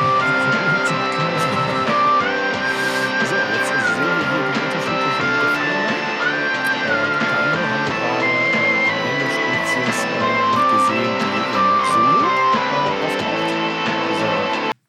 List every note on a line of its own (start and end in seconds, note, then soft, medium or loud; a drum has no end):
0.00 0.11 C2 loud
0.00 0.17 C3 loud
0.00 0.38 G3 medium
0.00 0.87 G3 loud
0.00 0.17 G3 medium
0.00 0.36 C4 loud
0.00 0.85 C4 loud
0.00 0.18 C4 medium
0.00 0.34 D4 loud
0.00 0.19 D4 medium
0.00 0.20 D5 loud
0.17 0.44 C2 loud
0.17 0.49 C3 medium
0.17 0.50 G3 medium
0.17 0.51 C4 medium
0.17 0.52 D4 medium
0.17 0.87 F5 loud
0.17 closed hi-hat medium
0.35 0.52 G3 medium
0.35 0.52 C4 medium
0.35 0.53 D4 medium
0.35 closed hi-hat medium
0.49 0.77 C2 medium
0.49 0.83 C3 loud
0.49 0.84 G3 loud
0.49 0.84 C4 loud
0.49 0.84 D4 loud
0.49 snare loud
0.49 closed hi-hat loud
0.68 1.02 G3 medium
0.68 1.01 C4 medium
0.68 1.01 D4 medium
0.68 snare soft
0.68 closed hi-hat soft
0.83 1.11 C2 medium
0.83 1.35 C3 medium
0.83 1.00 G3 medium
0.83 0.99 C4 medium
0.83 0.98 D4 medium
0.83 closed hi-hat medium
0.87 1.85 C3 medium
0.87 1.83 E5 loud
0.99 1.35 G3 medium
0.99 1.34 C4 medium
0.99 1.34 D4 medium
0.99 muted overdriven electric guitar stroke medium
1.18 1.43 A1 loud
1.18 closed hi-hat loud
1.34 1.51 G3 medium
1.34 1.52 C4 medium
1.34 1.53 D4 medium
1.51 1.77 C2 medium
1.51 1.84 C3 medium
1.51 1.69 G3 medium
1.51 1.68 C4 medium
1.51 1.67 D4 medium
1.51 kick medium
1.51 closed hi-hat medium
1.68 1.85 G3 medium
1.68 1.85 C4 medium
1.68 1.87 D4 medium
1.68 muted overdriven electric guitar stroke medium
1.68 closed hi-hat soft
1.85 2.10 C2 medium
1.85 2.17 C3 loud
1.85 2.18 G3 loud
1.85 2.19 C4 loud
1.85 2.20 D4 loud
1.85 snare loud
1.85 closed hi-hat loud
1.89 2.19 D5 loud
2.18 2.44 G2 loud
2.18 2.50 C3 medium
2.18 2.35 G3 medium
2.18 2.35 C4 medium
2.18 2.34 D4 medium
2.18 3.88 G5 loud
2.18 kick loud
2.18 closed hi-hat medium
2.35 2.52 G3 medium
2.35 2.52 C4 medium
2.35 2.54 D4 medium
2.35 closed hi-hat soft
2.52 3.02 C2 loud
2.52 2.83 C3 loud
2.52 2.70 G3 loud
2.52 2.69 C4 loud
2.52 2.68 D4 loud
2.52 kick loud
2.52 closed hi-hat loud
2.69 2.84 G3 medium
2.69 2.85 C4 medium
2.69 2.86 D4 medium
2.84 3.18 C3 medium
2.84 3.19 G3 medium
2.84 3.20 C4 medium
2.84 3.22 D4 medium
2.84 closed hi-hat medium
3.03 3.20 G3 medium
3.03 3.20 C4 medium
3.03 3.23 D4 medium
3.03 closed hi-hat medium
3.19 3.45 C2 loud
3.19 3.52 C3 loud
3.19 3.53 G3 loud
3.19 3.54 C4 loud
3.19 3.55 D4 loud
3.19 snare loud
3.19 closed hi-hat loud
3.36 3.70 G3 medium
3.36 3.70 C4 medium
3.36 3.69 D4 medium
3.36 snare soft
3.36 closed hi-hat medium
3.53 3.78 C2 medium
3.53 4.03 C3 medium
3.53 3.71 G3 medium
3.53 3.69 C4 medium
3.53 3.68 D4 loud
3.53 closed hi-hat medium
3.69 4.03 G3 medium
3.69 4.03 C4 medium
3.69 4.01 D4 medium
3.69 muted overdriven electric guitar stroke medium
3.87 4.11 F2 loud
3.87 4.83 F5 loud
3.87 closed hi-hat loud
4.03 4.19 G3 medium
4.03 4.20 C4 medium
4.03 4.20 D4 medium
4.19 4.45 C2 medium
4.19 4.51 C3 medium
4.19 4.37 G3 medium
4.19 4.36 C4 medium
4.19 4.35 D4 medium
4.19 kick medium
4.19 closed hi-hat medium
4.36 4.52 G3 medium
4.36 4.52 C4 medium
4.36 4.53 D4 medium
4.36 muted overdriven electric guitar stroke soft
4.52 5.02 C2 medium
4.52 4.84 C3 loud
4.52 4.85 G3 loud
4.52 4.86 C4 loud
4.52 4.86 D4 loud
4.52 snare loud
4.52 closed hi-hat loud
4.85 5.17 C3 medium
4.85 5.04 G3 medium
4.85 5.03 C4 medium
4.85 5.01 D4 medium
4.85 5.18 E5 medium
4.85 kick loud
4.85 closed hi-hat medium
5.02 5.19 G3 medium
5.02 5.18 C4 medium
5.02 5.18 D4 medium
5.19 5.45 D2 loud
5.19 5.52 D3 loud
5.19 5.37 F3 loud
5.19 5.37 A3 loud
5.19 5.35 D4 loud
5.19 5.55 F5 loud
5.19 kick loud
5.19 crash loud
5.37 5.53 F3 medium
5.37 5.55 A3 medium
5.37 5.55 D4 medium
5.54 5.78 D2 loud
5.54 5.85 D3 medium
5.54 5.86 F3 medium
5.54 5.89 A3 medium
5.54 5.88 D4 medium
5.54 6.17 A5 loud
5.54 closed hi-hat medium
5.70 5.87 F3 medium
5.70 5.89 A3 medium
5.70 5.89 D4 medium
5.70 closed hi-hat medium
5.87 6.12 D2 medium
5.87 6.19 D3 loud
5.87 6.20 F3 loud
5.87 6.21 A3 loud
5.87 6.22 D4 loud
5.87 snare loud
5.87 closed hi-hat loud
6.03 6.37 F3 medium
6.03 6.37 A3 medium
6.03 6.37 D4 medium
6.03 snare soft
6.03 closed hi-hat medium
6.18 6.45 D2 medium
6.18 6.70 D3 medium
6.18 6.38 F3 medium
6.18 6.37 A3 medium
6.18 7.17 D4 loud
6.18 6.92 G5 loud
6.18 closed hi-hat medium
6.23 6.36 D4 medium
6.37 6.72 F3 medium
6.37 6.71 A3 medium
6.37 6.69 D4 medium
6.37 muted overdriven electric guitar stroke medium
6.54 6.78 C2 loud
6.54 closed hi-hat loud
6.71 6.86 F3 medium
6.71 6.87 A3 medium
6.71 6.88 D4 medium
6.87 7.12 D2 medium
6.87 7.18 D3 medium
6.87 7.05 F3 medium
6.87 7.04 A3 medium
6.87 7.03 D4 medium
6.87 kick medium
6.87 closed hi-hat medium
6.92 7.21 F5 loud
7.04 7.20 F3 medium
7.04 7.20 A3 medium
7.04 7.21 D4 medium
7.04 muted overdriven electric guitar stroke medium
7.04 closed hi-hat medium
7.20 7.45 D2 medium
7.20 7.52 D3 medium
7.20 7.53 F3 loud
7.20 7.54 A3 loud
7.20 7.54 D4 loud
7.20 7.55 F5 medium
7.20 snare loud
7.20 closed hi-hat loud
7.53 7.78 A2 loud
7.53 7.85 D3 medium
7.53 7.72 F3 medium
7.53 7.70 A3 medium
7.53 7.69 D4 medium
7.53 7.86 G5 loud
7.53 kick loud
7.53 snare soft
7.53 closed hi-hat medium
7.69 7.86 F3 medium
7.69 7.86 A3 medium
7.69 7.85 D4 medium
7.69 closed hi-hat soft
7.86 8.36 A1 loud
7.86 8.37 A2 medium
7.86 8.18 E3 loud
7.86 8.04 A3 loud
7.86 8.03 C4 loud
7.86 8.02 E4 loud
7.86 kick loud
7.86 closed hi-hat loud
7.90 8.20 A5 loud
8.03 8.19 A3 medium
8.03 8.20 C4 medium
8.03 8.20 E4 medium
8.19 8.52 E3 medium
8.19 8.53 A3 medium
8.19 8.54 C4 medium
8.19 8.54 E4 medium
8.19 8.89 C6 loud
8.19 closed hi-hat medium
8.37 8.57 C4 medium
8.37 8.57 E4 medium
8.37 closed hi-hat medium
8.41 8.55 A3 medium
8.52 8.78 A1 medium
8.52 9.20 A2 medium
8.52 8.84 E3 loud
8.52 8.85 A3 loud
8.52 8.87 C4 loud
8.52 8.87 E4 loud
8.52 snare loud
8.52 closed hi-hat loud
8.70 9.05 C4 medium
8.70 9.04 E4 medium
8.70 closed hi-hat medium
8.75 9.05 A3 medium
8.85 9.11 A1 medium
8.85 9.36 E3 medium
8.85 9.03 A3 medium
8.85 9.02 C4 medium
8.85 9.00 E4 medium
8.85 closed hi-hat medium
8.90 9.86 A2 medium
8.90 9.91 B5 loud
9.02 9.36 A3 medium
9.02 9.37 C4 medium
9.02 9.34 E4 medium
9.02 muted overdriven electric guitar stroke soft
9.20 9.45 D2 loud
9.20 closed hi-hat loud
9.36 9.52 A3 medium
9.36 9.53 C4 medium
9.36 9.53 E4 medium
9.52 9.78 A1 medium
9.52 9.86 E3 medium
9.52 9.70 A3 medium
9.52 9.71 C4 medium
9.52 9.69 E4 medium
9.52 kick medium
9.52 closed hi-hat medium
9.70 9.87 A3 medium
9.70 9.88 C4 medium
9.70 9.88 E4 medium
9.70 muted overdriven electric guitar stroke medium
9.86 10.36 B1 medium
9.86 10.51 A2 loud
9.86 10.18 E3 loud
9.86 10.19 A3 loud
9.86 10.20 C4 loud
9.86 10.21 E4 loud
9.86 10.22 A5 loud
9.86 snare loud
9.86 closed hi-hat loud
10.19 10.51 E3 medium
10.19 10.37 A3 medium
10.19 10.36 C4 medium
10.19 10.35 E4 medium
10.19 10.55 C5 loud
10.19 kick medium
10.19 snare soft
10.19 closed hi-hat medium
10.36 10.52 A3 medium
10.36 10.53 C4 medium
10.36 10.51 E4 medium
10.52 10.78 C2 loud
10.52 10.83 C3 loud
10.52 10.69 G3 loud
10.52 10.69 C4 loud
10.52 10.67 D4 loud
10.52 kick loud
10.52 closed hi-hat loud
10.56 10.89 D5 loud
10.68 10.85 G3 medium
10.68 10.86 C4 medium
10.68 10.86 D4 medium
10.85 11.11 C2 loud
10.85 11.17 C3 medium
10.85 11.18 G3 medium
10.85 11.20 C4 medium
10.85 11.20 D4 medium
10.85 closed hi-hat medium
10.89 11.55 E5 loud
11.03 11.20 G3 medium
11.03 11.22 C4 medium
11.03 11.22 D4 medium
11.03 closed hi-hat medium
11.19 11.45 C2 medium
11.19 11.52 C3 loud
11.19 11.53 G3 loud
11.19 11.55 C4 loud
11.19 11.55 D4 loud
11.19 snare loud
11.19 closed hi-hat loud
11.36 11.71 G3 medium
11.36 11.71 C4 medium
11.36 11.70 D4 medium
11.36 snare soft
11.36 closed hi-hat soft
11.53 11.78 C2 loud
11.53 12.03 C3 medium
11.53 11.70 G3 medium
11.53 11.69 C4 loud
11.53 11.68 D4 loud
11.53 11.82 D5 loud
11.53 closed hi-hat medium
11.57 12.52 C3 medium
11.69 12.04 G3 medium
11.69 12.03 C4 medium
11.69 12.01 D4 medium
11.69 muted overdriven electric guitar stroke medium
11.79 11.86 C5 medium
11.86 12.12 A1 loud
11.86 closed hi-hat loud
11.90 12.23 D5 loud
12.02 12.19 G3 medium
12.02 12.19 C4 medium
12.02 12.20 D4 medium
12.19 12.44 C2 medium
12.19 12.51 C3 medium
12.19 12.37 G3 medium
12.19 12.36 C4 medium
12.19 12.34 D4 medium
12.19 kick medium
12.19 closed hi-hat medium
12.23 12.56 C5 loud
12.35 12.52 G3 medium
12.35 12.53 C4 medium
12.35 12.54 D4 medium
12.35 muted overdriven electric guitar stroke medium
12.35 closed hi-hat soft
12.52 12.78 C2 loud
12.52 12.84 C3 loud
12.52 12.85 G3 loud
12.52 12.86 C4 loud
12.52 12.87 D4 loud
12.52 snare loud
12.52 closed hi-hat loud
12.56 12.89 B4 loud
12.85 13.11 G2 loud
12.85 13.17 C3 medium
12.85 13.04 G3 medium
12.85 13.03 C4 medium
12.85 13.02 D4 medium
12.85 kick loud
12.85 closed hi-hat medium
12.91 14.72 A4 medium
13.02 13.19 G3 medium
13.02 13.18 C4 medium
13.02 13.18 D4 medium
13.02 closed hi-hat medium
13.19 13.69 A1 loud
13.19 13.70 A2 loud
13.19 13.52 E3 loud
13.19 13.38 A3 loud
13.19 13.36 C4 loud
13.19 13.35 E4 loud
13.19 kick loud
13.19 closed hi-hat loud
13.36 13.53 A3 medium
13.36 13.54 C4 medium
13.36 13.54 E4 medium
13.52 13.86 E3 medium
13.52 13.86 A3 medium
13.52 13.87 C4 loud
13.52 13.88 E4 loud
13.52 closed hi-hat medium
13.68 13.87 A3 medium
13.68 13.88 C4 medium
13.68 13.89 E4 medium
13.68 closed hi-hat medium
13.86 14.10 A1 medium
13.86 14.53 A2 loud
13.86 14.18 E3 loud
13.86 14.19 A3 loud
13.86 14.20 C4 loud
13.86 14.21 E4 loud
13.86 snare loud
13.86 closed hi-hat loud
14.02 14.36 A3 medium
14.02 14.36 C4 medium
14.02 14.36 E4 medium
14.02 snare soft
14.02 closed hi-hat medium
14.18 14.43 A1 medium
14.18 14.72 A2 medium
14.18 14.70 E3 medium
14.18 14.37 A3 medium
14.18 14.35 C4 medium
14.18 14.35 E4 medium
14.18 closed hi-hat medium
14.36 14.70 A3 medium
14.36 14.69 C4 medium
14.36 14.67 E4 medium
14.36 muted overdriven electric guitar stroke medium
14.53 14.72 D2 medium
14.53 closed hi-hat loud
14.69 14.72 E4 medium